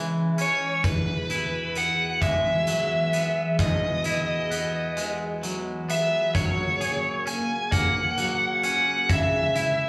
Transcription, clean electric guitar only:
0.00 0.39 C#3 soft
0.00 2.67 E3 soft
0.00 2.22 G#3 soft
0.00 0.37 C#4 soft
0.00 1.30 E4 soft
0.38 0.85 C#4 soft
0.84 3.14 E2 medium
1.30 3.60 E4 soft
1.76 3.12 B3 soft
2.22 4.96 G#3 soft
2.68 5.00 F#3 soft
3.13 4.49 B3 soft
3.59 5.89 E2 medium
4.05 6.35 E4 soft
4.51 5.87 B3 soft
4.97 6.38 G#3 soft
5.43 6.34 F#3 soft
5.89 6.35 B3 soft
6.35 8.17 F#3 medium
6.81 9.55 G#4 soft
7.26 8.62 C#4 soft
7.71 9.10 A#3 soft
8.18 9.10 F#3 soft
8.63 9.10 C#4 soft
9.09 9.89 C#3 medium
9.56 9.89 E4 soft

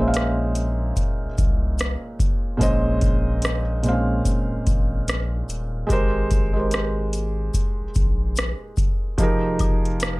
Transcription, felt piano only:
0.00 2.57 A#2 loud
0.00 2.59 G#3 medium
0.00 2.60 C#4 medium
0.00 2.61 C5 loud
0.00 2.63 D#5 loud
0.00 5.92 E5 medium
0.00 5.92 G#5 medium
0.08 1.31 F5 medium
2.57 3.60 A#2 loud
2.57 3.61 G#3 medium
2.57 3.62 C#4 medium
2.61 3.62 C5 loud
2.61 3.63 D#5 loud
3.83 5.15 A#2 medium
3.83 5.15 G#3 medium
3.83 3.93 C4 medium
3.87 5.17 C5 medium
3.87 5.18 F5 medium
3.92 5.19 C#4 medium
5.87 6.39 G#3 loud
5.87 6.40 G4 medium
5.87 6.41 A#4 medium
5.92 6.42 C5 loud
6.53 7.83 G#3 medium
6.53 7.84 G4 medium
6.53 7.85 A#4 medium
6.59 7.86 C5 medium
9.18 10.19 F3 loud
9.18 10.19 D#4 medium
9.18 10.19 G4 loud
9.18 10.19 G#4 medium
9.23 10.19 A#4 loud

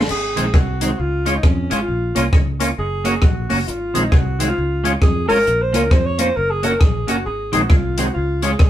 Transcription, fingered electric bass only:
0.10 0.33 G#1 loud
0.38 0.52 A#1 medium
0.54 0.92 C2 loud
1.00 1.37 C#2 loud
1.44 1.67 F2 loud
1.72 1.86 G#1 medium
1.88 2.12 A#1 medium
2.16 2.31 C2 medium
2.33 2.71 C#2 medium
2.79 3.16 F#1 loud
3.23 3.46 A#1 loud
3.51 3.65 F#1 medium
3.69 3.91 G#1 loud
3.96 4.10 A#1 medium
4.13 4.51 C2 loud
4.58 4.96 C#2 loud
5.02 5.26 F2 loud
5.31 5.45 G#1 medium
5.48 5.75 A#1 loud
5.75 5.89 C#2 loud
5.92 6.30 F2 medium
6.37 6.75 F#1 loud
6.81 7.09 A#1 loud
7.09 7.24 F#1 medium
7.26 7.50 G#1 loud
7.54 7.68 A#1 medium
7.70 8.09 C2 loud
8.16 8.54 C#2 medium
8.60 8.69 G#1 loud

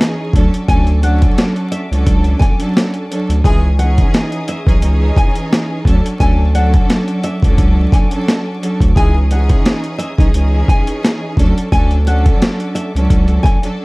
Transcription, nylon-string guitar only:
0.68 1.00 G#5 loud
1.04 1.34 F#5 medium
1.72 1.89 E5 medium
2.39 2.57 G#5 medium
3.45 3.76 G#5 loud
3.79 4.10 F#5 medium
4.49 4.65 E5 medium
5.17 5.34 G#5 medium
6.20 6.51 G#5 loud
6.55 6.86 F#5 medium
7.24 7.41 E5 medium
7.93 8.10 G#5 medium
8.97 9.28 G#5 loud
9.32 9.62 F#5 medium
9.98 10.16 E5 medium
10.69 10.86 G#5 medium
11.72 12.03 G#5 loud
12.07 12.38 F#5 medium
12.75 12.92 E5 medium
13.43 13.60 G#5 medium

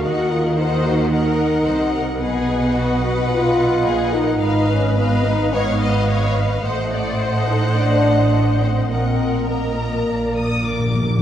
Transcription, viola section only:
0.04 0.57 A#4 medium
0.04 0.57 D#5 medium
0.58 1.11 A#4 medium
0.58 1.11 D#5 medium
1.12 2.20 A#4 medium
1.12 2.20 D#5 medium
2.22 4.41 B4 medium
2.22 4.37 D#5 medium
4.42 4.96 B4 medium
4.42 4.96 D#5 medium
4.97 5.52 B4 medium
4.97 5.52 D#5 medium
5.53 6.62 B4 medium
5.53 6.62 D#5 medium
6.64 8.91 C5 medium
6.64 8.87 D#5 medium
8.91 9.49 A#4 medium
8.91 9.49 D#5 soft
9.50 10.08 A#4 medium
9.50 10.08 D#5 soft
10.09 11.04 A#4 soft
10.09 11.06 D5 soft

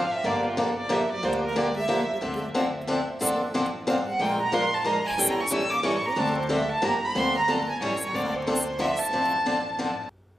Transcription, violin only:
0.00 0.13 F5 medium
0.12 0.28 E5 medium
0.26 0.45 D5 medium
0.46 0.60 F4 soft
0.59 0.77 A4 medium
0.78 0.94 D5 medium
0.92 1.11 E5 medium
1.12 1.27 D5 medium
1.25 1.44 C5 medium
1.45 1.59 A#4 medium
1.58 1.77 D5 medium
1.78 2.07 E5 medium
3.89 4.06 F5 medium
4.08 4.23 F#5 medium
4.21 4.40 G5 medium
4.41 4.56 A#5 loud
4.54 4.76 C6 loud
4.75 4.89 A5 medium
4.87 5.08 A#5 medium
5.07 5.21 G#5 medium
5.19 5.32 G5 medium
5.30 5.42 A#5 medium
5.41 5.54 C#6 medium
5.52 5.72 E6 medium
5.71 5.87 D6 medium
5.86 6.07 C#6 medium
6.06 6.21 A#5 medium
6.19 6.38 A5 medium
6.39 6.54 C5 medium
6.53 6.71 E5 medium
6.71 6.86 A5 medium
6.85 7.07 A#5 medium
7.05 7.20 B5 loud
7.18 7.37 C6 loud
7.37 7.52 A#5 loud
7.51 7.69 A5 medium
7.70 7.81 G#5 medium
7.83 8.01 C#5 medium
8.02 8.17 C#5 medium
8.15 8.36 D5 medium
8.35 8.82 C5 medium
8.80 9.00 E5 medium
8.99 9.98 A5 loud

